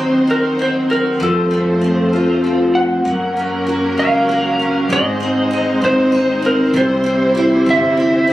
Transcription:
Already playing: upright bass D#2, steel-string acoustic guitar D#3 F#3 C4, string section F#3 C4 D#4 C5, electric slide guitar C5
0.27 steel-string acoustic guitar F#4, electric slide guitar A#4
0.59 steel-string acoustic guitar C4, electric slide guitar C5
0.90 steel-string acoustic guitar F#4, electric slide guitar A#4
1.20 upright bass F2, steel-string acoustic guitar F3, string section F3 A3 C5, electric slide guitar A4
1.51 steel-string acoustic guitar A3
1.81 steel-string acoustic guitar C4
2.13 steel-string acoustic guitar F4
2.44 steel-string acoustic guitar C4
2.75 electric slide guitar F#5
3.05 upright bass F#2, steel-string acoustic guitar F#3, string section F#3 A#3 C#4 A#4
3.37 steel-string acoustic guitar C#4
3.67 steel-string acoustic guitar F#4
3.98 upright bass C#2, steel-string acoustic guitar C#4, electric slide guitar F5
4.29 steel-string acoustic guitar F#4
4.59 steel-string acoustic guitar C#4
4.88 upright bass G#1, steel-string acoustic guitar G#2, string section G#3 C4 D#4 C5
4.93 electric slide guitar D#5
5.20 steel-string acoustic guitar C4
5.51 steel-string acoustic guitar D#4
5.82 upright bass D#2, steel-string acoustic guitar C4, electric slide guitar C5
6.12 steel-string acoustic guitar D#4
6.42 steel-string acoustic guitar C4, electric slide guitar A#4
6.74 upright bass C2, steel-string acoustic guitar C3, string section G3 E4, electric slide guitar C5
7.04 steel-string acoustic guitar C4
7.35 steel-string acoustic guitar E4
7.66 upright bass G1, steel-string acoustic guitar C4
7.70 electric slide guitar E5
7.97 steel-string acoustic guitar E4
8.27 steel-string acoustic guitar C4

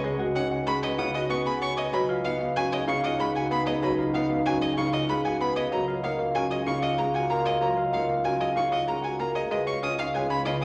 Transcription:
Already playing: double bass C#2, french horn F#4, harp B4 C#5 F#5 G#5
0.04 grand piano G#3, marimba C#5, harp D#5
0.19 marimba F#4, harp F#5
0.35 grand piano C#4, marimba D#4, violin F#5, harp G#5
0.51 marimba C#5, harp F#5
0.66 grand piano G#3, marimba C#4, harp B4, violin B5
0.82 marimba B4, harp C#5, violin D#5
0.98 grand piano C#3, marimba D#4, harp F#5, violin D#6
1.14 marimba F#4, violin D#5, harp G#5
1.30 grand piano B3, marimba C#4, harp B4, violin C#6
1.46 marimba G#4, harp G#5, violin B5
1.61 marimba C#5, harp F#5, violin C#6
1.77 marimba B4, harp C#5, violin D#5
1.93 double bass C#2, grand piano F#3, french horn D#4, marimba B4, harp D#5, violin B5
2.09 marimba F4, harp F5
2.25 grand piano B3, marimba D#4, violin F5, harp F#5
2.41 marimba B4, harp F5
2.56 grand piano F#3, marimba C#4, harp B4, violin G#5
2.72 marimba G#4, harp C#5, violin D#5
2.87 grand piano C#3, marimba D#4, harp F5, violin C#6
3.04 marimba F4, violin D#5, harp F#5
3.19 grand piano G#3, marimba C#4, harp B4, violin B5
3.35 marimba F#4, harp F#5, violin G#5
3.51 grand piano B3, marimba B4, harp F5, violin B5
3.66 marimba G#4, harp C#5, violin D#5
3.83 grand piano F#3, marimba B4, harp D#5, violin B5
3.98 marimba F4, harp F5
4.14 grand piano B3, marimba D#4, violin F5, harp F#5
4.30 marimba B4, harp F5
4.46 grand piano F#3, marimba C#4, harp B4, violin G#5
4.61 marimba G#4, harp C#5, violin D#5
4.77 grand piano C#3, marimba D#4, harp F5, violin C#6
4.93 marimba F4, violin D#5, harp F#5
5.09 grand piano G#3, marimba C#4, harp B4, violin B5
5.25 marimba F#4, harp F#5, violin G#5
5.40 grand piano B3, marimba B4, harp F5, violin B5
5.56 marimba G#4, harp C#5, violin D#5
5.72 double bass C#2, grand piano F#3, french horn F4, marimba A#4, harp D#5, violin A#5
5.88 marimba F4, harp F5
6.03 grand piano A#3, marimba D#4, violin F5, harp F#5
6.19 marimba A#4, harp F5
6.35 grand piano F#3, marimba C#4, harp A#4, violin G#5
6.51 marimba G#4, harp C#5, violin D#5
6.66 grand piano C#3, marimba D#4, harp F5, violin C#6
6.82 marimba F4, violin D#5, harp F#5
6.98 grand piano G#3, marimba C#4, harp A#4, violin A#5
7.14 marimba F#4, harp F#5, violin G#5
7.30 grand piano A#3, marimba A#4, harp F5, violin A#5
7.45 marimba G#4, harp C#5, violin D#5
7.61 grand piano F#3, marimba A#4, harp D#5, violin A#5
7.77 marimba F4, harp F5
7.93 grand piano A#3, marimba D#4, violin F5, harp F#5
8.09 marimba A#4, harp F5
8.24 grand piano F#3, marimba C#4, harp A#4, violin G#5
8.40 marimba G#4, harp C#5, violin D#5
8.55 grand piano C#3, marimba D#4, harp F5, violin C#6
8.71 marimba F4, violin D#5, harp F#5
8.87 grand piano G#3, marimba C#4, harp A#4, violin A#5
9.02 marimba F#4, harp F#5, violin G#5
9.19 grand piano A#3, marimba A#4, harp F5, violin A#5
9.35 marimba G#4, harp C#5, violin D#5
9.51 double bass C#2, grand piano G#3, french horn F4, marimba B4, harp D#5, violin D#5
9.66 french horn F4, marimba C#5, harp F5, violin C#6
9.82 grand piano C#4, french horn F4, marimba F4, harp G#5, violin D#6
9.98 marimba D#4, french horn F4, violin F5, harp F5
10.14 grand piano G#3, french horn F4, harp B4, marimba C#5, violin G#5
10.29 marimba C#4, french horn F4, harp C#5, violin B5
10.45 grand piano C#3, french horn F4, marimba B4, violin D#5, harp F5

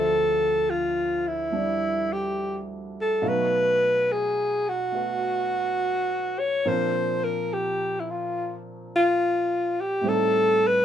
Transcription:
Already playing: grand piano D2 D3 F3 C5 E5, alto saxophone A4
0.70 alto saxophone F4
1.27 alto saxophone E4
1.51 grand piano G3 D4 E4 D5
2.13 alto saxophone G4
3.01 alto saxophone A4
3.22 grand piano B2 F#3 A3 D#4 F5
3.28 alto saxophone B4
4.12 alto saxophone G#4
4.69 alto saxophone F#4
4.92 grand piano A3 B3 F#4
6.39 alto saxophone C#5
6.65 grand piano A#2 F3 C4 D4 A#4, alto saxophone C5
7.24 alto saxophone A#4
7.54 alto saxophone G4
8.00 alto saxophone E4
8.10 alto saxophone F4
8.96 alto saxophone F4
9.81 alto saxophone G4
10.01 grand piano A2 G3
10.06 grand piano C4 D#4, alto saxophone A4
10.12 grand piano A4
10.67 alto saxophone B4

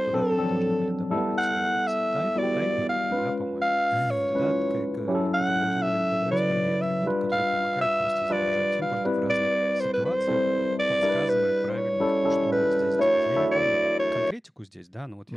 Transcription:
Already playing: tine electric piano G3 C4 E4 A4, alto saxophone C5
0.13 tine electric piano F#3 C4 D4 A4, alto saxophone A4
0.37 tine electric piano F3 C4 D4 A4
0.44 tine electric piano F#3
1.10 tine electric piano G3 A3 E4 A4
1.17 tine electric piano B3
1.38 alto saxophone F#5
1.87 alto saxophone E5
2.35 tine electric piano G3 B3 E4 F#4, alto saxophone D5
2.43 tine electric piano G4
2.89 alto saxophone F5
3.11 tine electric piano G#3 C#4 D#4 B4
3.17 tine electric piano F4
3.62 alto saxophone F5
4.11 alto saxophone C#5
4.35 tine electric piano G#3 C#4 E4 B4
4.42 tine electric piano F4
5.08 tine electric piano F#3 C#4 E4 G4
5.15 tine electric piano A4
5.34 alto saxophone F#5
5.82 alto saxophone E5
6.31 tine electric piano C#3 F#3 E4 B4, alto saxophone D5
6.82 alto saxophone E5
7.06 tine electric piano G3 D4 F4 B4
7.32 alto saxophone F5
7.81 alto saxophone E5
8.29 tine electric piano G3 D4 F4 B4, alto saxophone D5
8.82 alto saxophone F5
9.05 tine electric piano G3 C4 E4 B4
9.30 alto saxophone D5
9.80 alto saxophone C5
9.93 alto saxophone B4
10.05 alto saxophone C5
10.27 tine electric piano G3 C4 E4 A4
10.34 tine electric piano C5
10.79 alto saxophone D5
11.02 tine electric piano G3 D4 E4 A#4
11.09 tine electric piano B4
11.29 alto saxophone B4
11.69 alto saxophone C5
11.77 alto saxophone C#5
12.00 tine electric piano G3 C#4 E4 A4
12.24 tine electric piano G3 C#4 E4 A4
12.52 alto saxophone B4
12.99 tine electric piano A3 D4 E4 F#4 C#5, alto saxophone C#5
13.36 tine electric piano A3 D4 E4 F#4 E5
13.52 alto saxophone D5
14.00 alto saxophone C#5

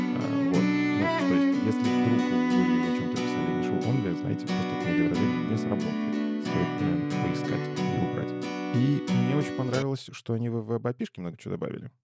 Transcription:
Already playing: steel-string acoustic guitar F#3 C#4 D4 A4, cello B3
0.14 cello B3
0.21 cello C#4, steel-string acoustic guitar C#4 A4
0.54 steel-string acoustic guitar B2 F#3 D4 A4, cello D4
1.03 cello E4
1.19 steel-string acoustic guitar F#3 C#4 A4, cello C#4
1.52 cello B3, steel-string acoustic guitar C#4 D4 A4
1.84 steel-string acoustic guitar B2 F#3 B3 D4 F#4
2.19 steel-string acoustic guitar B3 D4 F#4
2.50 steel-string acoustic guitar F#3 B3 D4 F#4
2.83 steel-string acoustic guitar B3 D4 F#4
3.16 steel-string acoustic guitar B2 F#3 B3 D4 F#4
3.81 steel-string acoustic guitar F#3 B3 D4 F#4
4.47 steel-string acoustic guitar B2 F#3 B3 D4 F#4
4.80 steel-string acoustic guitar B3 D4 F#4, cello D4
5.14 steel-string acoustic guitar B2 F#3 B3 D4 F#4, cello B3
5.47 cello A3
5.80 steel-string acoustic guitar F#3 B3 D4 F#4
6.12 steel-string acoustic guitar B3 D4 F#4
6.45 steel-string acoustic guitar B2 F#3 B3 D4 F#4, cello E3
6.78 cello D3, steel-string acoustic guitar B3 D4 F#4
6.94 cello D3
7.10 steel-string acoustic guitar B2 F#3 B3 D4 F#4
7.44 cello D3, steel-string acoustic guitar B3 D4 F#4
7.76 steel-string acoustic guitar B2 F#3 B3 D4 F#4
8.42 steel-string acoustic guitar F#3 B3 D4 F#4
8.74 steel-string acoustic guitar B3 D4 F#4
9.07 steel-string acoustic guitar B2 F#3 B3 D4 F#4
9.41 steel-string acoustic guitar B3 D4 F#4
9.73 steel-string acoustic guitar A2 E3 A3 C#4 E4 A4

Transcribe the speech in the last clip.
А, вот. Ну, то есть, если вдруг вы зачем-то писали initial only, знаете, просто это медиа выражение не сработает. Стоит, наверное, поискать и убрать. И мне очень понравилось, что они в веб-опишке много чего добавили.